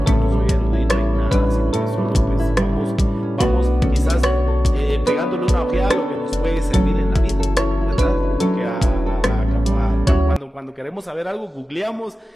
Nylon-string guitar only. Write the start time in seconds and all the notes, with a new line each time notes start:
Already playing: D3 A3 C#4 F#4
0.07 A2
0.31 G3
0.49 C#4
0.73 E4
0.90 G3
1.15 C#4
1.32 G3
1.56 C#4
1.74 A2
1.98 G3
2.15 C#4
2.39 E4
2.57 G3
2.81 C#4
2.99 G3
3.23 C#4
3.40 B3
3.64 D4
3.82 A4
4.06 C#5
4.23 D4
4.48 A4
4.65 D4
4.89 A4
5.07 B3
5.31 D4
5.48 A4
5.73 C#5
5.90 D4
6.14 A4
6.32 D4
6.56 A4
6.74 F#3
6.98 C#4
7.15 E4
7.39 A4
7.57 C#4
7.81 E4
7.98 C#4
8.23 E4
8.40 F#3
8.65 C#4
8.82 E4
9.06 A4
9.24 A2
9.48 C#4
9.65 G3
9.89 C#4
10.31 F#3